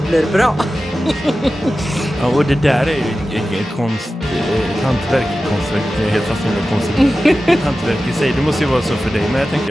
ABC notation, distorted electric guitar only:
X:1
M:4/4
L:1/8
Q:1/4=174
K:Gm
V:1 name="Distorted electric guitar" clef=bass
[G,,D,G,] [G,,D,] [G,,D,] [G,,D,] [F,CF] [F,C] [E,B,E] [E,B,] | [G,,D,G,] [G,,D,] [G,,D,] [G,,D,] [G,,D,G,] [G,,D,] [G,,D,] [G,,D,] | [G,,D,G,] [G,,D,] [G,,D,] [G,,D,] [B,,F,B,] [B,,F,] [B,,F,B,] [B,,F,] | [G,,D,G,B,D] [G,,D,G,B,D] [G,,D,G,B,D] [G,,D,G,B,D] [G,,D,G,B,D] [G,,D,G,B,D] [G,,D,G,B,D] [G,,D,G,B,D] |
[G,,D,G,B,D] [G,,D,G,B,D] [G,,D,G,B,D] [G,,D,G,B,D] [G,,D,G,B,D] [G,,D,G,B,D] [G,,D,G,B,D] [G,,D,G,B,D] | [B,,F,B,D] [B,,F,B,D] [B,,F,B,D] [B,,F,B,D] [B,,F,B,D] [B,,F,B,D] [B,,F,B,D] [B,,F,B,D] | [F,,C,F,A,C] [F,,C,F,A,C] [F,,C,F,A,C] [F,,C,F,A,C] [F,,C,F,A,C] [F,,C,F,A,C] [F,,C,F,A,C] [F,,C,F,A,C] |]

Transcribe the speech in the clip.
blir bra. Ja, och det där är ju ett, konst, ett hantverk, konstverk, jag är helt fast i den jävla konstrundan. ett hantverk i sig, det måste ju vara så för dig med, tänker